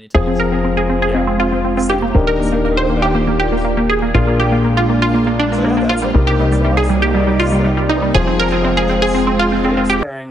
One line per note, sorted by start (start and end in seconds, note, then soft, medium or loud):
0.14 2.12 F1 medium
0.14 2.12 F3 medium
0.14 2.12 G#3 medium
0.14 2.12 C4 medium
0.14 2.13 C4 medium
0.14 2.12 F4 medium
0.14 2.13 F4 medium
0.14 2.12 G#4 medium
0.14 0.21 G#4 medium
0.14 2.11 C5 medium
0.27 0.34 C4 medium
0.40 0.46 A#4 medium
0.52 0.59 C4 medium
0.64 0.71 C4 medium
0.77 0.84 G#4 medium
0.90 0.96 C4 medium
1.02 1.09 G#4 medium
1.15 1.21 C4 medium
1.27 1.34 C4 medium
1.40 1.46 F4 medium
1.52 1.59 C4 medium
1.65 1.71 C4 medium
1.77 1.84 C4 medium
1.90 1.96 G4 medium
2.02 2.09 A#3 medium
2.14 4.12 D#1 medium
2.14 4.12 D#3 medium
2.14 4.13 D#3 medium
2.14 8.11 A#3 medium
2.14 2.21 A#3 medium
2.14 4.12 D4 medium
2.14 4.12 D#4 medium
2.14 4.12 F4 medium
2.14 4.12 G4 medium
2.14 4.13 G4 medium
2.14 4.12 A#4 medium
2.14 4.12 D5 medium
2.27 2.34 A#4 medium
2.40 2.46 A#3 medium
2.52 2.59 A#3 medium
2.65 2.71 A#3 medium
2.77 2.84 C5 medium
2.90 2.96 A#3 medium
3.02 3.09 G4 medium
3.15 3.21 A#3 medium
3.27 3.34 A#3 medium
3.40 3.46 G4 medium
3.52 3.59 A#3 medium
3.64 3.71 A#3 medium
3.77 3.84 A#3 medium
3.89 3.96 G#4 medium
4.02 4.09 A#3 medium
4.14 6.12 A#1 medium
4.14 6.12 A#2 medium
4.14 6.12 G#3 medium
4.14 6.12 D4 medium
4.14 6.12 F4 medium
4.14 4.21 F4 medium
4.14 6.12 G#4 medium
4.14 6.12 A#4 medium
4.27 4.34 A#3 medium
4.40 4.46 G4 medium
4.52 4.59 A#3 medium
4.65 4.71 A#3 medium
4.77 4.84 F4 medium
4.90 4.96 A#3 medium
5.02 5.09 F4 medium
5.14 5.21 A#3 medium
5.27 5.34 A#3 medium
5.39 5.46 D4 medium
5.52 5.59 A#3 medium
5.64 5.71 A#3 medium
5.77 5.84 A#3 medium
5.89 5.96 F4 medium
6.02 6.09 G3 medium
6.14 8.12 C2 medium
6.14 8.12 C3 medium
6.14 8.12 G3 medium
6.14 6.21 G3 medium
6.14 8.12 C4 medium
6.14 8.12 D#4 medium
6.14 8.12 G4 medium
6.14 8.12 A#4 medium
6.14 8.12 D5 medium
6.27 6.34 G4 medium
6.39 6.46 G3 medium
6.52 6.59 G3 medium
6.65 6.71 G3 medium
6.77 6.84 G#4 medium
6.89 6.96 G3 medium
7.02 7.09 G4 medium
7.14 7.21 G3 medium
7.27 7.34 G3 medium
7.39 7.46 F4 medium
7.52 7.59 G3 medium
7.64 7.71 G3 medium
7.77 7.84 G3 medium
7.89 7.96 D#4 medium
8.02 8.09 G3 medium
8.14 10.03 F1 medium
8.14 10.03 F3 medium
8.14 10.03 G#3 medium
8.14 10.03 C4 medium
8.14 10.03 F4 medium
8.14 10.03 G#4 medium
8.14 8.21 G#4 medium
8.14 10.03 C5 medium
8.27 8.34 C4 medium
8.39 8.46 A#4 medium
8.52 8.59 C4 medium
8.64 8.71 C4 medium
8.77 8.84 G#4 medium
8.89 8.96 C4 medium
9.02 9.09 G#4 medium
9.14 9.21 C4 medium
9.27 9.34 C4 medium
9.39 9.46 F4 medium
9.52 9.59 C4 medium
9.64 9.71 C4 medium
9.77 9.84 C4 medium
9.90 9.96 G4 medium